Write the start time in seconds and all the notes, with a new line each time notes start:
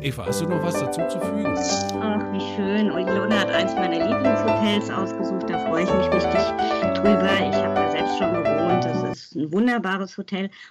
Already playing: D2
0.26 G2 G4 B4
0.51 B3 D4 G4 A4 C5
0.74 B3 D4 G4 D5
0.87 F#5
0.99 B3 D4 G4 C5 E5
1.21 F#2 A4 D5
1.45 C4 D4 A4 D5
1.57 F#5
1.69 G2 D5 G5
1.94 B3 D4 G4
2.17 B3 D4 G4
2.39 B3 D4 G4
2.63 B3 D4 G4
2.86 B3 D4 G4
2.95 E5
3.07 A2 A4 C5
3.31 A3 C4 E4 B4 D5
3.54 A3 C4 E4 E5
3.65 G5
3.77 A3 C4 E4 D5 F#5
4.00 G#2 E5
4.12 D5
4.25 B3 D4 E4 C5 E5
4.48 A2 E5 A5
4.73 A3 C4 E4
4.96 A3 C4 E4
5.20 A3 C4 E4
5.43 A3 C4 E4
5.53 F#5
5.66 A3 C4 E4 E5
5.77 D5
5.88 E2 A4 C#5
6.12 A3 E4 G4 D5
6.24 F#5
6.35 A3 E4 G4 E5
6.47 G5
6.59 A3 E4 G4 F#5
6.71 D5
6.82 F#2 C#5 E5
7.05 A3 D4 F#4 C#5 E5
7.29 G2 D5
7.41 F#5
7.53 B3 D4 G4 C#5 E5
7.76 B3 D4 G4 D5 F#5
7.98 B3 D4 G4 G5
8.10 F#5
8.22 A2 E5
8.34 D5
8.45 A3 C#4 G4 E5
8.58 G5
8.69 B2 D5 F#5
8.94 F#3 D4 F#4